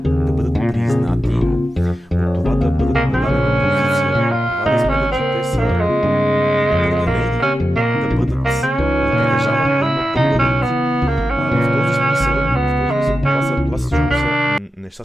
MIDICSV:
0, 0, Header, 1, 5, 480
1, 0, Start_track
1, 0, Tempo, 685714
1, 384, Time_signature, 4, 2, 24, 8
1, 10206, End_track
2, 0, Start_track
2, 0, Title_t, "Tenor saxophone"
2, 0, Program_c, 0, 66
2, 2067, Note_on_c, 0, 58, 78
2, 2124, Note_off_c, 0, 58, 0
2, 2197, Note_on_c, 0, 61, 103
2, 3020, Note_on_c, 0, 65, 87
2, 3031, Note_off_c, 0, 61, 0
2, 3254, Note_off_c, 0, 65, 0
2, 3258, Note_on_c, 0, 63, 95
2, 3423, Note_on_c, 0, 61, 87
2, 3433, Note_off_c, 0, 63, 0
2, 3578, Note_off_c, 0, 61, 0
2, 3582, Note_on_c, 0, 60, 88
2, 3908, Note_on_c, 0, 58, 77
2, 3919, Note_off_c, 0, 60, 0
2, 4061, Note_on_c, 0, 56, 96
2, 4072, Note_off_c, 0, 58, 0
2, 4945, Note_off_c, 0, 56, 0
2, 4948, Note_on_c, 0, 58, 84
2, 5171, Note_off_c, 0, 58, 0
2, 5194, Note_on_c, 0, 61, 95
2, 5265, Note_off_c, 0, 61, 0
2, 5433, Note_on_c, 0, 58, 86
2, 5704, Note_off_c, 0, 58, 0
2, 5914, Note_on_c, 0, 58, 86
2, 6031, Note_off_c, 0, 58, 0
2, 6041, Note_on_c, 0, 61, 95
2, 6875, Note_on_c, 0, 64, 92
2, 6886, Note_off_c, 0, 61, 0
2, 7110, Note_off_c, 0, 64, 0
2, 7114, Note_on_c, 0, 63, 95
2, 7260, Note_off_c, 0, 63, 0
2, 7272, Note_on_c, 0, 61, 88
2, 7434, Note_on_c, 0, 59, 77
2, 7445, Note_off_c, 0, 61, 0
2, 7756, Note_on_c, 0, 58, 76
2, 7766, Note_off_c, 0, 59, 0
2, 7914, Note_on_c, 0, 61, 91
2, 7924, Note_off_c, 0, 58, 0
2, 8788, Note_on_c, 0, 59, 79
2, 8799, Note_off_c, 0, 61, 0
2, 9035, Note_on_c, 0, 56, 86
2, 9045, Note_off_c, 0, 59, 0
2, 9191, Note_off_c, 0, 56, 0
2, 9275, Note_on_c, 0, 61, 79
2, 9544, Note_off_c, 0, 61, 0
2, 9745, Note_on_c, 0, 58, 73
2, 9865, Note_off_c, 0, 58, 0
2, 9871, Note_on_c, 0, 62, 93
2, 10206, Note_off_c, 0, 62, 0
2, 10206, End_track
3, 0, Start_track
3, 0, Title_t, "Tine electric piano"
3, 0, Program_c, 1, 4
3, 27, Note_on_c, 1, 49, 80
3, 32, Note_on_c, 1, 58, 75
3, 34, Note_on_c, 1, 60, 72
3, 40, Note_on_c, 1, 68, 93
3, 429, Note_off_c, 1, 49, 0
3, 431, Note_off_c, 1, 58, 0
3, 432, Note_off_c, 1, 60, 0
3, 435, Note_off_c, 1, 68, 0
3, 614, Note_on_c, 1, 49, 108
3, 618, Note_on_c, 1, 58, 96
3, 624, Note_on_c, 1, 60, 94
3, 628, Note_on_c, 1, 68, 121
3, 705, Note_off_c, 1, 49, 0
3, 707, Note_off_c, 1, 58, 0
3, 710, Note_off_c, 1, 60, 0
3, 712, Note_off_c, 1, 68, 0
3, 747, Note_on_c, 1, 60, 32
3, 761, Note_on_c, 1, 68, 34
3, 803, Note_off_c, 1, 60, 0
3, 810, Note_off_c, 1, 68, 0
3, 983, Note_on_c, 1, 49, 82
3, 988, Note_on_c, 1, 58, 76
3, 991, Note_on_c, 1, 60, 80
3, 994, Note_on_c, 1, 65, 100
3, 1144, Note_off_c, 1, 49, 0
3, 1146, Note_off_c, 1, 58, 0
3, 1148, Note_off_c, 1, 60, 0
3, 1150, Note_off_c, 1, 65, 0
3, 1229, Note_on_c, 1, 60, 33
3, 1240, Note_on_c, 1, 68, 35
3, 1284, Note_off_c, 1, 60, 0
3, 1290, Note_off_c, 1, 68, 0
3, 1586, Note_on_c, 1, 73, 70
3, 1707, Note_on_c, 1, 49, 103
3, 1711, Note_on_c, 1, 58, 91
3, 1714, Note_on_c, 1, 60, 99
3, 1718, Note_on_c, 1, 68, 120
3, 1808, Note_off_c, 1, 73, 0
3, 1826, Note_on_c, 1, 77, 63
3, 1866, Note_off_c, 1, 49, 0
3, 1868, Note_off_c, 1, 58, 0
3, 1870, Note_off_c, 1, 60, 0
3, 1871, Note_off_c, 1, 68, 0
3, 1944, Note_off_c, 1, 77, 0
3, 1948, Note_on_c, 1, 49, 78
3, 1955, Note_on_c, 1, 58, 74
3, 1955, Note_on_c, 1, 77, 60
3, 1957, Note_on_c, 1, 60, 75
3, 1960, Note_on_c, 1, 68, 84
3, 2058, Note_off_c, 1, 77, 0
3, 2064, Note_on_c, 1, 80, 63
3, 2287, Note_off_c, 1, 80, 0
3, 2294, Note_off_c, 1, 49, 0
3, 2300, Note_off_c, 1, 58, 0
3, 2302, Note_on_c, 1, 49, 84
3, 2306, Note_off_c, 1, 60, 0
3, 2308, Note_off_c, 1, 68, 0
3, 2308, Note_on_c, 1, 58, 77
3, 2313, Note_on_c, 1, 72, 75
3, 2317, Note_on_c, 1, 68, 87
3, 2956, Note_off_c, 1, 49, 0
3, 2959, Note_off_c, 1, 58, 0
3, 2961, Note_off_c, 1, 72, 0
3, 2963, Note_off_c, 1, 68, 0
3, 3261, Note_on_c, 1, 49, 64
3, 3266, Note_on_c, 1, 58, 58
3, 3269, Note_on_c, 1, 60, 59
3, 3270, Note_on_c, 1, 68, 72
3, 3506, Note_off_c, 1, 49, 0
3, 3509, Note_off_c, 1, 58, 0
3, 3510, Note_off_c, 1, 60, 0
3, 3511, Note_off_c, 1, 68, 0
3, 3629, Note_on_c, 1, 49, 60
3, 3634, Note_on_c, 1, 58, 61
3, 3638, Note_on_c, 1, 60, 55
3, 3643, Note_on_c, 1, 70, 64
3, 3874, Note_off_c, 1, 49, 0
3, 3877, Note_off_c, 1, 58, 0
3, 3878, Note_off_c, 1, 60, 0
3, 3881, Note_off_c, 1, 70, 0
3, 3985, Note_on_c, 1, 60, 23
3, 4000, Note_on_c, 1, 65, 26
3, 4047, Note_off_c, 1, 60, 0
3, 4055, Note_off_c, 1, 65, 0
3, 4117, Note_on_c, 1, 49, 64
3, 4120, Note_on_c, 1, 58, 62
3, 4124, Note_on_c, 1, 60, 60
3, 4127, Note_on_c, 1, 65, 78
3, 4191, Note_off_c, 1, 49, 0
3, 4192, Note_off_c, 1, 58, 0
3, 4195, Note_off_c, 1, 60, 0
3, 4196, Note_off_c, 1, 65, 0
3, 4228, Note_on_c, 1, 49, 89
3, 4232, Note_on_c, 1, 58, 77
3, 4237, Note_on_c, 1, 60, 74
3, 4240, Note_on_c, 1, 68, 97
3, 4880, Note_off_c, 1, 49, 0
3, 4882, Note_off_c, 1, 58, 0
3, 4884, Note_off_c, 1, 60, 0
3, 4886, Note_off_c, 1, 68, 0
3, 5185, Note_on_c, 1, 49, 67
3, 5191, Note_on_c, 1, 58, 62
3, 5196, Note_on_c, 1, 60, 61
3, 5201, Note_on_c, 1, 67, 77
3, 5429, Note_off_c, 1, 49, 0
3, 5432, Note_off_c, 1, 58, 0
3, 5435, Note_off_c, 1, 60, 0
3, 5437, Note_off_c, 1, 67, 0
3, 5558, Note_on_c, 1, 49, 66
3, 5560, Note_on_c, 1, 58, 56
3, 5562, Note_on_c, 1, 60, 57
3, 5569, Note_on_c, 1, 63, 68
3, 5800, Note_off_c, 1, 49, 0
3, 5800, Note_off_c, 1, 58, 0
3, 5802, Note_off_c, 1, 60, 0
3, 5805, Note_off_c, 1, 63, 0
3, 5907, Note_on_c, 1, 60, 24
3, 5921, Note_on_c, 1, 67, 27
3, 5969, Note_off_c, 1, 60, 0
3, 5976, Note_off_c, 1, 67, 0
3, 6038, Note_on_c, 1, 49, 68
3, 6042, Note_on_c, 1, 58, 62
3, 6045, Note_on_c, 1, 60, 61
3, 6048, Note_on_c, 1, 68, 70
3, 6113, Note_off_c, 1, 49, 0
3, 6115, Note_off_c, 1, 58, 0
3, 6116, Note_off_c, 1, 60, 0
3, 6118, Note_off_c, 1, 68, 0
3, 6148, Note_on_c, 1, 49, 84
3, 6153, Note_on_c, 1, 52, 79
3, 6156, Note_on_c, 1, 71, 77
3, 6160, Note_on_c, 1, 63, 93
3, 6801, Note_off_c, 1, 49, 0
3, 6803, Note_off_c, 1, 52, 0
3, 6805, Note_off_c, 1, 71, 0
3, 6806, Note_off_c, 1, 63, 0
3, 7106, Note_on_c, 1, 49, 69
3, 7111, Note_on_c, 1, 52, 61
3, 7115, Note_on_c, 1, 59, 64
3, 7122, Note_on_c, 1, 64, 74
3, 7350, Note_off_c, 1, 49, 0
3, 7352, Note_off_c, 1, 52, 0
3, 7355, Note_off_c, 1, 59, 0
3, 7358, Note_off_c, 1, 64, 0
3, 7476, Note_on_c, 1, 49, 62
3, 7481, Note_on_c, 1, 52, 60
3, 7485, Note_on_c, 1, 59, 62
3, 7489, Note_on_c, 1, 64, 68
3, 7719, Note_off_c, 1, 49, 0
3, 7721, Note_off_c, 1, 52, 0
3, 7723, Note_off_c, 1, 59, 0
3, 7725, Note_off_c, 1, 64, 0
3, 7818, Note_on_c, 1, 59, 24
3, 7831, Note_on_c, 1, 61, 28
3, 7885, Note_off_c, 1, 59, 0
3, 7891, Note_off_c, 1, 61, 0
3, 7953, Note_on_c, 1, 49, 66
3, 7957, Note_on_c, 1, 52, 62
3, 7960, Note_on_c, 1, 59, 63
3, 7967, Note_on_c, 1, 63, 77
3, 8030, Note_off_c, 1, 49, 0
3, 8032, Note_off_c, 1, 52, 0
3, 8034, Note_off_c, 1, 59, 0
3, 8037, Note_off_c, 1, 63, 0
3, 8057, Note_on_c, 1, 49, 79
3, 8062, Note_on_c, 1, 52, 75
3, 8066, Note_on_c, 1, 71, 83
3, 8070, Note_on_c, 1, 61, 90
3, 8715, Note_off_c, 1, 49, 0
3, 8717, Note_off_c, 1, 52, 0
3, 8719, Note_off_c, 1, 71, 0
3, 8721, Note_off_c, 1, 61, 0
3, 9014, Note_on_c, 1, 49, 69
3, 9019, Note_on_c, 1, 52, 59
3, 9021, Note_on_c, 1, 59, 59
3, 9026, Note_on_c, 1, 61, 74
3, 9264, Note_off_c, 1, 49, 0
3, 9266, Note_off_c, 1, 52, 0
3, 9267, Note_off_c, 1, 59, 0
3, 9270, Note_off_c, 1, 61, 0
3, 9384, Note_on_c, 1, 49, 64
3, 9391, Note_on_c, 1, 52, 55
3, 9394, Note_on_c, 1, 59, 53
3, 9395, Note_on_c, 1, 64, 70
3, 9632, Note_off_c, 1, 49, 0
3, 9636, Note_off_c, 1, 52, 0
3, 9637, Note_off_c, 1, 59, 0
3, 9638, Note_off_c, 1, 64, 0
3, 9737, Note_on_c, 1, 51, 59
3, 9738, Note_on_c, 1, 48, 66
3, 9744, Note_on_c, 1, 70, 58
3, 9748, Note_on_c, 1, 62, 70
3, 10206, Note_off_c, 1, 48, 0
3, 10206, Note_off_c, 1, 51, 0
3, 10206, Note_off_c, 1, 62, 0
3, 10206, Note_off_c, 1, 70, 0
3, 10206, End_track
4, 0, Start_track
4, 0, Title_t, "Fretless electric bass"
4, 0, Program_c, 2, 35
4, 33, Note_on_c, 2, 39, 79
4, 385, Note_on_c, 2, 46, 89
4, 396, Note_off_c, 2, 39, 0
4, 496, Note_off_c, 2, 46, 0
4, 516, Note_on_c, 2, 46, 76
4, 724, Note_off_c, 2, 46, 0
4, 751, Note_on_c, 2, 34, 78
4, 849, Note_off_c, 2, 34, 0
4, 865, Note_on_c, 2, 34, 82
4, 976, Note_off_c, 2, 34, 0
4, 987, Note_on_c, 2, 32, 90
4, 1087, Note_off_c, 2, 32, 0
4, 1234, Note_on_c, 2, 41, 84
4, 1330, Note_off_c, 2, 41, 0
4, 1477, Note_on_c, 2, 41, 80
4, 1684, Note_off_c, 2, 41, 0
4, 1720, Note_on_c, 2, 32, 78
4, 1814, Note_off_c, 2, 32, 0
4, 1829, Note_on_c, 2, 39, 79
4, 1942, Note_off_c, 2, 39, 0
4, 1954, Note_on_c, 2, 37, 77
4, 2054, Note_off_c, 2, 37, 0
4, 2062, Note_on_c, 2, 36, 75
4, 2178, Note_off_c, 2, 36, 0
4, 2194, Note_on_c, 2, 34, 77
4, 2294, Note_off_c, 2, 34, 0
4, 2304, Note_on_c, 2, 34, 77
4, 2513, Note_off_c, 2, 34, 0
4, 2542, Note_on_c, 2, 43, 81
4, 2864, Note_off_c, 2, 43, 0
4, 2905, Note_on_c, 2, 46, 79
4, 3118, Note_off_c, 2, 46, 0
4, 3261, Note_on_c, 2, 46, 87
4, 3375, Note_off_c, 2, 46, 0
4, 3387, Note_on_c, 2, 32, 80
4, 3599, Note_off_c, 2, 32, 0
4, 3870, Note_on_c, 2, 34, 82
4, 3969, Note_off_c, 2, 34, 0
4, 3984, Note_on_c, 2, 41, 83
4, 4097, Note_off_c, 2, 41, 0
4, 4219, Note_on_c, 2, 43, 87
4, 4641, Note_off_c, 2, 43, 0
4, 4704, Note_on_c, 2, 41, 78
4, 4944, Note_on_c, 2, 34, 73
4, 4954, Note_off_c, 2, 41, 0
4, 5155, Note_off_c, 2, 34, 0
4, 5319, Note_on_c, 2, 41, 74
4, 5415, Note_off_c, 2, 41, 0
4, 5429, Note_on_c, 2, 46, 77
4, 5540, Note_off_c, 2, 46, 0
4, 5672, Note_on_c, 2, 34, 87
4, 5782, Note_off_c, 2, 34, 0
4, 5792, Note_on_c, 2, 36, 74
4, 6003, Note_off_c, 2, 36, 0
4, 6149, Note_on_c, 2, 37, 84
4, 6358, Note_off_c, 2, 37, 0
4, 6386, Note_on_c, 2, 46, 84
4, 6708, Note_off_c, 2, 46, 0
4, 6755, Note_on_c, 2, 49, 81
4, 6965, Note_off_c, 2, 49, 0
4, 7109, Note_on_c, 2, 49, 91
4, 7220, Note_off_c, 2, 49, 0
4, 7236, Note_on_c, 2, 35, 79
4, 7446, Note_off_c, 2, 35, 0
4, 7713, Note_on_c, 2, 37, 80
4, 7812, Note_off_c, 2, 37, 0
4, 7824, Note_on_c, 2, 32, 86
4, 7937, Note_off_c, 2, 32, 0
4, 8060, Note_on_c, 2, 46, 83
4, 8482, Note_off_c, 2, 46, 0
4, 8541, Note_on_c, 2, 32, 74
4, 8782, Note_off_c, 2, 32, 0
4, 8782, Note_on_c, 2, 37, 71
4, 8994, Note_off_c, 2, 37, 0
4, 9149, Note_on_c, 2, 32, 73
4, 9249, Note_off_c, 2, 32, 0
4, 9261, Note_on_c, 2, 49, 74
4, 9376, Note_off_c, 2, 49, 0
4, 9500, Note_on_c, 2, 37, 81
4, 9615, Note_off_c, 2, 37, 0
4, 9630, Note_on_c, 2, 35, 69
4, 9730, Note_off_c, 2, 35, 0
4, 9741, Note_on_c, 2, 38, 75
4, 9859, Note_off_c, 2, 38, 0
4, 9871, Note_on_c, 2, 36, 73
4, 9974, Note_off_c, 2, 36, 0
4, 10206, End_track
5, 0, Start_track
5, 0, Title_t, "Muted fretless electric bass strokes"
5, 1106, Note_on_c, 9, 29, 31
5, 1176, Note_off_c, 9, 29, 0
5, 3148, Note_on_c, 9, 29, 33
5, 3218, Note_off_c, 9, 29, 0
5, 7001, Note_on_c, 9, 29, 32
5, 7071, Note_off_c, 9, 29, 0
5, 10206, End_track
0, 0, End_of_file